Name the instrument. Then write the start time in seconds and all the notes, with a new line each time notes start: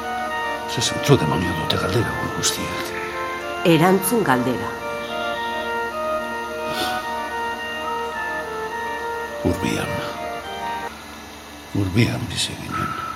pipe organ
Already playing: A#1 A#2
0.02 F#5
0.16 D#4
0.29 A#1 A#2 A#5
0.43 D4
0.58 A#4
0.86 D5
0.99 D4
1.14 A#3 A#4
1.41 D#1 D#2 A#5
1.56 D#4
1.70 A#4
1.99 F1 F2 A5
2.13 C4
2.27 A4
2.55 C5
2.69 C4
2.83 A3 A4
3.12 A3 C5
3.26 C4
3.40 D4 F5
3.55 C4
3.69 A#1 A#2 A#5
3.83 D4
3.97 A#4
4.25 D5
4.39 D4
4.52 A#3 A#4
4.81 A#3 D5
4.95 D4
5.08 D#4 F5
5.22 D4
5.35 A#1 A#2 A#5
5.49 D#4
5.63 A#4
5.92 D#5
6.05 D#4
6.18 A#3 A#4
6.47 A#3 D#5
6.61 D#4
6.74 F#5
6.89 D#4
7.02 A#1 A#2 A#5
7.16 D4
7.29 A#4
7.58 D#1 D#2 A#5
7.72 D#4
7.85 A#4
8.14 F1 F2 A5
8.28 D#4
8.42 A4
8.70 A#1 A#2 A#5
8.84 D4
8.99 A#4
9.28 D5
9.42 D4
9.56 A#3 A#4
9.84 A#3 D5
9.99 D4
10.14 D#4 F5
10.28 D4
10.42 G1 G2 G5
10.61 A#5
10.80 A#4